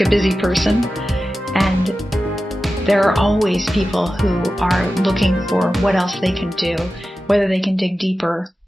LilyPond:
<<
  \new Staff \with { instrumentName = "Analog polysynth" } { \time 4/4 \key c \minor \tempo 4 = 116 ees'8 g'8 g'8 bes'8 c''8 c''4 bes'8 | aes'4 aes'2~ aes'8 r8 | f'8 g'8 g'8 bes'8 c''4 bes'8 g'8~ | g'2.~ g'8 r8 | }
  \new Staff \with { instrumentName = "Grand piano" } { \time 4/4 \key c \minor <c g c' ees' g'>4. <c g c' ees' g'>2~ <c g c' ees' g'>8 | <aes, aes c' ees' aes'>4. <aes, aes c' ees' aes'>2~ <aes, aes c' ees' aes'>8 | <bes, bes d' f' bes'>4. <bes, bes d' f' bes'>2~ <bes, bes d' f' bes'>8 | <ees bes ees' g' bes'>4. <ees bes ees' g' bes'>2~ <ees bes ees' g' bes'>8 | }
  \new Staff \with { instrumentName = "Synth arpeggio sound" } { \clef bass \time 4/4 \key c \minor c16 ees16 g16 c'16 ees'16 c'16 g16 ees16 c16 ees16 g16 c'16 ees'16 c'16 g16 ees16 | c16 ees16 aes16 c'16 ees'16 c'16 aes16 ees16 c16 ees16 aes16 c'16 ees'16 c'16 aes16 ees16 | bes,16 d16 f16 bes16 d'16 bes16 f16 d16 bes,16 d16 f16 bes16 d'16 bes16 f16 d16 | bes,16 ees16 g16 bes16 ees'16 bes16 g16 ees16 bes,16 ees16 g16 bes16 ees'16 bes16 g16 ees16 | }
  \new Staff \with { instrumentName = "Analog synth bass" } { \clef bass \time 4/4 \key c \minor c,16 c,16 r16 c,16 g,,16 c,16 r16 c,16 g,,16 c,16 r16 g,,16 g,,16 g,,16 r16 g,,16 | aes,,16 aes,,16 r16 aes,,16 ees,16 ees,16 r16 ees,16 aes,,16 aes,,16 r16 aes,,16 aes,,16 aes,,16 r16 aes,,16 | bes,,16 bes,,16 r16 bes,,16 bes,16 bes,,16 r16 bes,,16 bes,16 bes,,16 r16 bes,16 bes,16 bes,16 r16 bes,16 | ees,16 ees,16 r16 ees,16 bes,,16 bes,,16 r16 bes,,16 bes,,16 bes,,16 r16 bes,,16 g,16 g,16 r16 g,16 | }
  \new DrumStaff \with { instrumentName = "Drums" } \drummode { \time 4/4 <hh bd>8 hh16 hh16 <hh bd sn>16 hh16 hh16 hh16 <hh bd>8 hh16 hh16 <hh bd sn>8 hh16 hh16 | <hh bd>8 hh16 hh16 <hh bd sn>16 hh16 hh16 hh16 <hh bd>8 hh16 hh16 <hh bd sn>8 hh16 hh16 | <hh bd>8 hh16 hh16 <hh bd sn>16 hh16 hh16 hh16 <hh bd>8 hh16 hh16 <hh bd sn>8 hh16 hh16 | <hh bd>8 hh16 hh16 <hh bd sn>16 hh16 hh16 hh16 <hh bd>16 hh16 hh16 hh16 <hh bd sn>8 hh16 hh16 | }
>>